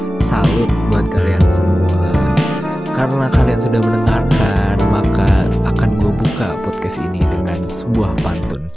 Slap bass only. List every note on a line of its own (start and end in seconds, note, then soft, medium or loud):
0.20 0.56 A1 loud
0.68 1.04 A1 loud
1.17 2.03 F2 medium
2.14 2.31 C2 medium
3.34 3.52 A#1 loud
4.07 4.43 F1 medium
4.55 4.91 A#1 loud
5.04 5.90 A#1 medium
6.00 6.18 E1 medium
7.21 7.39 D2 loud
7.94 8.30 A1 medium
8.43 8.52 A1 loud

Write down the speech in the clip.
Salut buat kalian semua. Karena kalian sudah mendengarkan, maka akan gue buka podcast ini dengan sebuah pantun.